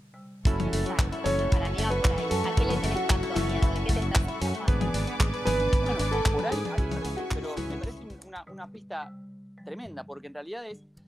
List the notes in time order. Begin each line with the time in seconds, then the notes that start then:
0.45 F#1 C#4 E4 F#4 A4 E5 F#5 C#6, kick, closed hi-hat
0.60 C#4, closed hi-hat, high tom
0.73 F#1 A3, open hi-hat
0.86 F#3, closed hi-hat
0.99 F#1 E3, kick, clap, closed hi-hat
1.12 E4, closed hi-hat
1.24 F#1 C#4 E4 F#4 A4 C#5, open hi-hat, high tom
1.39 A3, closed hi-hat
1.52 F#1 E4, kick, closed hi-hat
1.65 C#4, closed hi-hat
1.78 F#1 A3, open hi-hat
1.90 F#3 B4, closed hi-hat
2.05 F#1 E3, kick, clap, closed hi-hat
2.18 E4, closed hi-hat, high tom
2.30 F#2 C#4 A4, open hi-hat
2.44 A3, closed hi-hat, high tom
2.57 F#1 C#4 E4 F#4 A4, kick, closed hi-hat
2.70 C#4, open hi-hat, high tom
2.84 F#1 A3, open hi-hat
2.95 F#3 F#4, closed hi-hat
3.10 F#1 E3, kick, clap, closed hi-hat
3.23 E4, closed hi-hat
3.35 F#1 C#4 E4 F#4 A4, clap, open hi-hat, high tom
3.49 A3, closed hi-hat
3.62 F#1 E4, kick, closed hi-hat
3.76 C#4, closed hi-hat
3.89 F#1 A3, kick, open hi-hat
4.02 F#3, closed hi-hat
4.15 F#1 E3, kick, clap, closed hi-hat
4.28 E4, closed hi-hat
4.41 F#2 C#4, open hi-hat
4.55 A3, closed hi-hat
4.68 G#1 B3 D4 G#4 B4 D5 G#5 D6, kick, closed hi-hat
4.81 G#4, closed hi-hat, high tom
4.94 G#1 D4, open hi-hat
5.07 B3, closed hi-hat
5.20 G#1 G#3, kick, clap, closed hi-hat
5.34 B4, closed hi-hat
5.45 G#1 B3 D4 G#4 B4 G#5, open hi-hat, high tom
5.60 D4, closed hi-hat
5.73 G#1 B4, kick, closed hi-hat
5.86 G#4, closed hi-hat
5.99 G#1 D4, open hi-hat
6.11 B3 A4, closed hi-hat
6.26 G#1 G#3, kick, clap, closed hi-hat
6.39 B4, closed hi-hat, high tom
6.51 G#2 G#4, open hi-hat
6.65 D4, closed hi-hat, high tom
6.78 C#2 C#4 E4 G#4 B4 E5 C#6, kick, closed hi-hat
6.92 C#4, open hi-hat, high tom
7.05 C#2 B3, open hi-hat
7.17 G#3 F#4, closed hi-hat
7.31 C#2 E3, kick, clap, closed hi-hat
7.44 E4, closed hi-hat
7.56 C#2 C#4 E4 G#4 B4, clap, open hi-hat, high tom
7.70 B3, closed hi-hat
7.83 C#2 E4, kick, closed hi-hat
7.97 C#4, closed hi-hat
8.10 C#2 B3, kick, open hi-hat
8.23 G#3, closed hi-hat
8.36 C#2 E3, kick, clap, closed hi-hat
8.49 E4, closed hi-hat
8.63 G#1 C#4, open hi-hat
8.76 B3, closed hi-hat